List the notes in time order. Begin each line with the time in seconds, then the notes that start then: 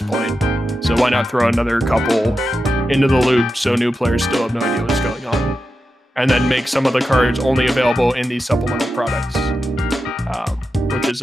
0.01 G#2, muted clean electric guitar stroke, closed hi-hat
0.12 A#3 C4 D#4 G4 A#4 C5 G5, open hi-hat
0.29 G1, muted clean electric guitar stroke, closed hi-hat
0.41 G#1 A#3 C4 D#4 G#4 A#4 C5 G5, kick, closed hi-hat
0.57 muted clean electric guitar stroke
0.69 muted clean electric guitar stroke, closed hi-hat
0.85 D#2 A#4 C5 G#5, kick, closed hi-hat
0.97 muted clean electric guitar stroke, snare, closed hi-hat
1.13 G#2 A#4 C5 G5
1.25 muted clean electric guitar stroke, closed hi-hat
1.40 G2, muted clean electric guitar stroke, closed hi-hat
1.53 muted clean electric guitar stroke, kick, closed hi-hat
1.69 muted clean electric guitar stroke, closed hi-hat
1.81 D#2 A#3 C4 D#4 G4, kick, closed hi-hat
1.96 A#4 C5 G5, closed hi-hat
2.09 muted clean electric guitar stroke, snare, closed hi-hat
2.25 G#2 A#4 D#5, muted clean electric guitar stroke, kick, closed hi-hat
2.37 G4 A#4 C5 G5, open hi-hat
2.52 A1 D#4 G#4, muted clean electric guitar stroke, closed hi-hat
2.65 A#1 G#3 C4 D4 G4 G#4 D5 G5, kick, closed hi-hat
2.81 muted clean electric guitar stroke
2.93 muted clean electric guitar stroke, closed hi-hat
3.09 F2 G#4 D5 G5, kick, closed hi-hat
3.21 muted clean electric guitar stroke, snare, closed hi-hat
3.37 A#2 G#4 D5 G5
3.49 muted clean electric guitar stroke, closed hi-hat
3.64 G#2, muted clean electric guitar stroke, closed hi-hat
3.77 muted clean electric guitar stroke, closed hi-hat
3.93 muted clean electric guitar stroke, closed hi-hat
4.05 F2 G#3 C4 D4 A#4, kick, closed hi-hat
4.21 G#4 D5 G5, closed hi-hat
4.33 muted clean electric guitar stroke, snare, closed hi-hat
4.49 A#2, muted clean electric guitar stroke, closed hi-hat
4.61 G#3 C4 D4 F4 G#4 D5 G5, open hi-hat
4.77 A1, muted clean electric guitar stroke, closed hi-hat
4.88 A#1 G#3 C4 D4 G4 G#4 D5 G5, kick, snare, crash
5.32 A#1 G#3 C4 D4 G4 G#4 D5 G#5, kick, snare
6.28 A#1 G#3 C4 D4 G4 G#4 D5 G5, kick, snare, crash
6.57 snare
6.73 snare
6.85 snare
7.01 snare
7.12 C2 A#3 D4 D#4 G4 A#4 D#5, kick, closed hi-hat
7.28 muted clean electric guitar stroke
7.40 muted clean electric guitar stroke, closed hi-hat
7.56 A#1 G4 A#4 D#5, kick, closed hi-hat
7.68 muted clean electric guitar stroke, snare, closed hi-hat
7.83 G4 A#4 D#5, muted fingered electric bass stroke
7.96 A#1, muted clean electric guitar stroke, closed hi-hat
8.10 muted clean electric guitar stroke, closed hi-hat
8.23 muted clean electric guitar stroke, closed hi-hat
8.39 muted clean electric guitar stroke, muted fingered electric bass stroke, closed hi-hat
8.51 G1 A#3 D4 D#4 F4, kick, closed hi-hat
8.67 G4 A#4 D#5, closed hi-hat
8.79 muted clean electric guitar stroke, snare, closed hi-hat
8.95 muted clean electric guitar stroke, closed hi-hat
9.07 C2 G4 A#4 D#5, open hi-hat
9.22 B1, muted clean electric guitar stroke, closed hi-hat
9.34 C2 A#3 D4 D#4 G4 A#4 D#5, kick, closed hi-hat
9.50 muted clean electric guitar stroke
9.62 muted clean electric guitar stroke, closed hi-hat
9.78 A#1 G4 A#4 F5, kick, closed hi-hat
9.90 muted clean electric guitar stroke, snare, closed hi-hat
10.05 G4 A#4 D#5, muted fingered electric bass stroke
10.18 A#1, muted clean electric guitar stroke, closed hi-hat
10.33 muted clean electric guitar stroke, closed hi-hat
10.46 muted clean electric guitar stroke, kick, closed hi-hat
10.62 muted clean electric guitar stroke, muted fingered electric bass stroke, closed hi-hat
10.75 G1 A#3 D4 D#4 G4, kick, closed hi-hat
10.90 G4 A#4 D#5, closed hi-hat
11.03 snare, closed hi-hat